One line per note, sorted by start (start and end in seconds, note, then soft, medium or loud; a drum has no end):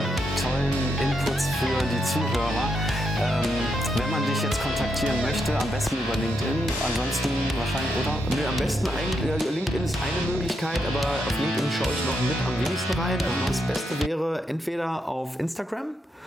0.00 0.15 F#2 medium
0.00 0.15 F#2 loud
0.00 0.15 C#3 medium
0.00 2.32 A3 medium
0.00 2.32 F#4 medium
0.00 2.32 C#5 medium
0.04 0.17 B4 loud
0.16 0.43 F#1 loud
0.16 0.43 F#2 medium
0.16 0.43 C#3 loud
0.16 0.43 F#3 loud
0.16 0.35 A4 medium
0.16 kick loud
0.16 crash medium
0.45 0.71 F#1 loud
0.45 0.69 F#2 medium
0.45 0.69 C#3 medium
0.71 0.98 F#1 loud
0.71 0.96 F#2 medium
0.71 0.97 C#3 loud
0.71 crash medium
0.98 1.25 F#1 medium
0.98 1.24 F#2 medium
0.98 1.24 C#3 loud
0.98 1.12 G#5 loud
1.12 1.26 F5 loud
1.26 1.52 F#1 loud
1.26 1.51 F#2 medium
1.26 1.51 C#3 medium
1.26 1.39 F#5 loud
1.26 snare loud
1.26 crash medium
1.39 1.53 A5 medium
1.53 1.79 C#1 medium
1.53 1.78 F#2 loud
1.53 1.79 C#3 medium
1.53 1.79 F#3 medium
1.53 1.67 G#5 loud
1.67 1.80 B5 loud
1.80 2.05 F#2 medium
1.80 2.32 F#2 medium
1.80 2.05 C#3 loud
1.80 2.19 A5 medium
1.80 kick medium
1.80 crash medium
2.07 2.32 F#2 medium
2.07 2.32 C#3 medium
2.22 2.35 B5 loud
2.34 2.61 G#1 medium
2.34 2.60 G#2 loud
2.34 2.60 D#3 loud
2.34 6.64 G#3 medium
2.34 2.60 G#3 loud
2.34 4.50 D#4 medium
2.34 4.50 C5 medium
2.34 2.48 C6 loud
2.34 kick loud
2.34 crash medium
2.50 2.63 A5 loud
2.61 2.88 G#1 medium
2.61 2.86 G#2 medium
2.61 2.87 D#3 medium
2.61 2.75 G#5 loud
2.75 2.88 F#5 medium
2.88 3.15 G#1 loud
2.88 3.14 G#2 medium
2.88 3.14 D#3 medium
2.88 2.98 G#5 medium
2.88 kick medium
2.88 crash medium
2.96 3.06 A5 loud
3.07 3.16 G#5 loud
3.16 3.42 G#1 loud
3.16 3.40 G#2 medium
3.16 3.40 D#3 loud
3.16 3.31 F#5 loud
3.31 3.44 E5 loud
3.42 3.70 G#1 loud
3.42 3.68 G#2 medium
3.42 3.69 D#3 loud
3.42 3.69 G#3 loud
3.42 3.57 D#5 medium
3.42 snare loud
3.42 crash medium
3.60 3.72 G#4 medium
3.70 3.97 D#1 loud
3.70 3.95 G#2 medium
3.70 3.95 D#3 medium
3.70 3.85 C5 medium
3.87 3.99 D#5 loud
3.97 4.22 G#2 medium
3.97 4.49 G#2 medium
3.97 4.22 D#3 medium
3.97 4.36 C5 medium
3.97 kick medium
3.97 crash medium
4.24 4.49 G#2 medium
4.24 4.49 D#3 loud
4.39 4.52 D#5 loud
4.51 4.78 C#1 medium
4.51 4.77 C#2 loud
4.51 4.77 G#2 loud
4.51 4.78 C#3 loud
4.51 6.66 E4 medium
4.51 6.66 C#5 medium
4.51 5.29 E5 medium
4.51 kick loud
4.51 crash medium
4.79 5.05 C#1 medium
4.79 5.03 C#2 medium
4.79 5.04 G#2 medium
5.06 5.32 C#1 loud
5.06 5.30 C#2 medium
5.06 5.31 G#2 medium
5.06 crash medium
5.33 5.59 C#1 medium
5.33 5.58 C#2 medium
5.33 5.58 G#2 medium
5.60 5.86 C#1 loud
5.60 5.85 C#2 medium
5.60 5.85 G#2 medium
5.60 snare loud
5.60 crash medium
5.87 6.13 G#1 medium
5.87 6.13 C#2 medium
5.87 6.13 G#2 medium
5.87 6.13 C#3 loud
6.14 6.39 C#2 medium
6.14 6.66 C#2 medium
6.14 6.39 G#2 medium
6.14 kick medium
6.14 crash medium
6.41 6.66 C#2 medium
6.41 6.66 G#2 medium
6.68 6.94 C#1 loud
6.68 6.95 C#2 medium
6.68 6.95 G#2 loud
6.68 6.96 C#3 loud
6.68 kick loud
6.68 crash loud
6.68 crash medium
6.95 7.46 B1 loud
6.95 7.49 B2 medium
6.95 7.50 F#3 loud
6.95 7.50 B3 loud
6.95 kick medium
7.23 snare loud
7.23 crash medium
7.50 7.75 G1 loud
7.50 7.76 G2 loud
7.50 7.77 D3 loud
7.50 7.77 G3 loud
7.50 kick loud
7.77 8.02 C#1 loud
7.77 8.03 C#2 medium
7.77 8.04 G#2 medium
7.77 8.04 C#3 loud
7.77 crash medium
8.05 8.30 C#1 medium
8.05 8.26 C#2 medium
8.05 8.26 G#2 medium
8.31 8.57 A1 loud
8.31 8.58 A2 medium
8.31 8.58 E3 loud
8.31 8.58 A3 loud
8.31 snare loud
8.31 crash medium
8.58 8.84 C#1 medium
8.58 8.81 C#2 medium
8.58 8.81 G#2 medium
8.58 kick loud
8.85 9.11 G#1 medium
8.85 9.12 G#2 loud
8.85 9.12 D#3 loud
8.85 9.13 G#3 loud
8.85 kick loud
8.85 crash medium
9.12 9.38 C#1 medium
9.12 9.35 C#2 medium
9.12 9.35 G#2 medium
9.12 kick medium
9.39 snare loud
9.39 crash medium
9.67 9.92 C#1 medium
9.67 9.89 C#2 medium
9.67 9.89 G#2 medium
9.67 kick medium
9.94 10.19 C#1 loud
9.94 10.20 C#2 loud
9.94 10.20 G#2 medium
9.94 10.21 C#3 loud
9.94 kick loud
9.94 crash medium
10.21 10.46 C#1 medium
10.21 10.43 C#2 medium
10.21 10.43 G#2 medium
10.49 snare loud
10.49 crash medium
10.74 11.01 G#1 loud
10.74 11.01 G#2 loud
10.74 11.02 D#3 loud
10.74 11.02 G#3 loud
10.74 kick loud
11.02 11.28 B1 loud
11.02 11.29 B2 medium
11.02 11.29 F#3 medium
11.02 11.29 F#3 loud
11.02 11.29 B3 medium
11.02 11.29 B3 loud
11.02 11.30 B4 medium
11.02 kick loud
11.02 crash medium
11.29 11.80 A2 loud
11.29 11.84 E3 medium
11.29 11.83 A3 medium
11.29 11.84 A3 medium
11.29 11.83 E4 loud
11.29 11.84 A4 loud
11.29 11.84 A4 medium
11.29 kick medium
11.58 snare loud
11.58 crash medium
11.84 12.10 E2 loud
11.84 12.11 E3 loud
11.84 14.07 F#3 medium
11.84 12.11 B3 loud
11.84 14.07 B3 medium
11.84 12.11 E4 loud
11.84 14.07 B4 medium
11.84 kick loud
11.84 crash loud
12.10 12.37 B1 loud
12.10 12.37 B2 loud
12.10 12.37 F#3 loud
12.10 12.38 B3 loud
12.10 crash medium
12.39 12.64 B1 medium
12.39 12.60 B2 medium
12.39 12.60 F#3 medium
12.65 12.91 F#2 loud
12.65 12.91 F#3 medium
12.65 12.92 C#4 medium
12.65 12.93 F#4 loud
12.65 snare loud
12.65 crash medium
12.92 13.18 B1 medium
12.92 13.14 B2 medium
12.92 13.14 F#3 medium
12.92 kick medium
13.20 13.45 F#2 medium
13.20 13.46 F#3 loud
13.20 13.47 C#4 loud
13.20 13.47 F#4 loud
13.20 kick loud
13.20 crash medium
13.47 13.73 B1 medium
13.47 13.69 B2 medium
13.47 13.69 F#3 medium
13.47 kick medium
13.74 snare loud
13.74 crash medium
13.90 snare soft
14.01 14.07 B1 medium
14.01 14.07 B2 medium
14.01 14.07 F#3 medium
14.01 kick medium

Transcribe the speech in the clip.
die tollen Inputs für die Zuhörer. Ähm, wenn man dich jetzt kontaktieren möchte, am besten über LinkedIn, ansonsten wahrscheinlich, oder? Nö, am besten eigentlich, LinkedIn ist eine Möglichkeit, aber auf LinkedIn schaue ich noch mit am wenigsten rein. Also das Beste wäre entweder auf Instagram,